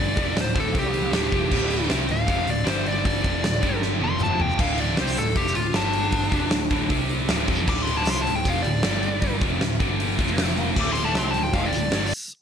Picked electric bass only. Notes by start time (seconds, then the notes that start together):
Already playing: G1
0.17 F1
0.36 D1
0.56 D1
0.75 C2
1.13 D1
1.32 F1
1.52 D1
1.90 C2
2.10 D1
2.28 F1
2.47 D1
2.67 G1
3.24 F1
3.44 D1
3.64 G1
4.02 F1
4.59 D1
4.98 C2
5.17 D1
5.36 F1
5.56 D1
5.75 G1
6.32 F1
6.51 D1
6.71 D1
6.90 C2
7.30 D1
7.48 F1
7.68 D1
8.06 C2
8.26 D1
8.45 F1
8.65 D1
8.85 G1
9.42 F1
9.62 D1
9.80 G1
10.18 F1
10.77 D1
11.15 C2
11.35 D1
11.53 F1
11.73 D1
11.91 G1